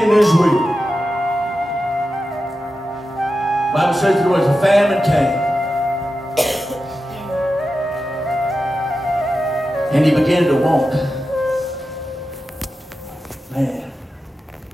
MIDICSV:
0, 0, Header, 1, 3, 480
1, 0, Start_track
1, 0, Tempo, 500000
1, 13190, End_track
2, 0, Start_track
2, 0, Title_t, "Ney"
2, 0, Program_c, 0, 77
2, 0, Note_on_c, 0, 82, 81
2, 91, Note_on_c, 0, 84, 85
2, 106, Note_off_c, 0, 82, 0
2, 219, Note_on_c, 0, 85, 85
2, 233, Note_off_c, 0, 84, 0
2, 350, Note_on_c, 0, 84, 85
2, 365, Note_off_c, 0, 85, 0
2, 503, Note_on_c, 0, 82, 78
2, 517, Note_off_c, 0, 84, 0
2, 631, Note_on_c, 0, 80, 79
2, 646, Note_off_c, 0, 82, 0
2, 742, Note_on_c, 0, 79, 76
2, 756, Note_off_c, 0, 80, 0
2, 856, Note_on_c, 0, 77, 75
2, 871, Note_off_c, 0, 79, 0
2, 2044, Note_on_c, 0, 79, 58
2, 2059, Note_off_c, 0, 77, 0
2, 2139, Note_on_c, 0, 77, 56
2, 2154, Note_off_c, 0, 79, 0
2, 2224, Note_on_c, 0, 75, 57
2, 2238, Note_off_c, 0, 77, 0
2, 2312, Note_on_c, 0, 77, 51
2, 2326, Note_off_c, 0, 75, 0
2, 2395, Note_off_c, 0, 77, 0
2, 3042, Note_on_c, 0, 79, 91
2, 3162, Note_on_c, 0, 80, 95
2, 3176, Note_off_c, 0, 79, 0
2, 3673, Note_on_c, 0, 79, 80
2, 3687, Note_off_c, 0, 80, 0
2, 3863, Note_on_c, 0, 77, 74
2, 3878, Note_off_c, 0, 79, 0
2, 4136, Note_on_c, 0, 73, 70
2, 4150, Note_off_c, 0, 77, 0
2, 4533, Note_on_c, 0, 75, 72
2, 4548, Note_off_c, 0, 73, 0
2, 4701, Note_on_c, 0, 77, 85
2, 4715, Note_off_c, 0, 75, 0
2, 5906, Note_off_c, 0, 77, 0
2, 6995, Note_on_c, 0, 73, 75
2, 7295, Note_on_c, 0, 75, 81
2, 7309, Note_off_c, 0, 73, 0
2, 7364, Note_on_c, 0, 77, 68
2, 7379, Note_off_c, 0, 75, 0
2, 7423, Note_on_c, 0, 75, 79
2, 7438, Note_off_c, 0, 77, 0
2, 7929, Note_on_c, 0, 77, 74
2, 7944, Note_off_c, 0, 75, 0
2, 8171, Note_on_c, 0, 79, 84
2, 8185, Note_off_c, 0, 77, 0
2, 8549, Note_on_c, 0, 77, 73
2, 8563, Note_off_c, 0, 79, 0
2, 8609, Note_on_c, 0, 79, 65
2, 8623, Note_off_c, 0, 77, 0
2, 8677, Note_on_c, 0, 77, 88
2, 8691, Note_off_c, 0, 79, 0
2, 8844, Note_on_c, 0, 75, 79
2, 8858, Note_off_c, 0, 77, 0
2, 8897, Note_on_c, 0, 77, 71
2, 8911, Note_off_c, 0, 75, 0
2, 8974, Note_on_c, 0, 75, 83
2, 8988, Note_off_c, 0, 77, 0
2, 9357, Note_on_c, 0, 73, 75
2, 9371, Note_off_c, 0, 75, 0
2, 9731, Note_on_c, 0, 72, 65
2, 9746, Note_off_c, 0, 73, 0
2, 10562, Note_off_c, 0, 72, 0
2, 10841, Note_on_c, 0, 73, 70
2, 10889, Note_on_c, 0, 72, 76
2, 10898, Note_off_c, 0, 73, 0
2, 11105, Note_off_c, 0, 72, 0
2, 13190, End_track
3, 0, Start_track
3, 0, Title_t, "Duduk"
3, 0, Program_c, 1, 69
3, 0, Note_on_c, 1, 48, 60
3, 1527, Note_off_c, 1, 48, 0
3, 1690, Note_on_c, 1, 48, 57
3, 6253, Note_off_c, 1, 48, 0
3, 6258, Note_on_c, 1, 48, 57
3, 10891, Note_off_c, 1, 48, 0
3, 13190, End_track
0, 0, End_of_file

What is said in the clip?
in his will. Bible says there was a famine came. And he began to want. Man.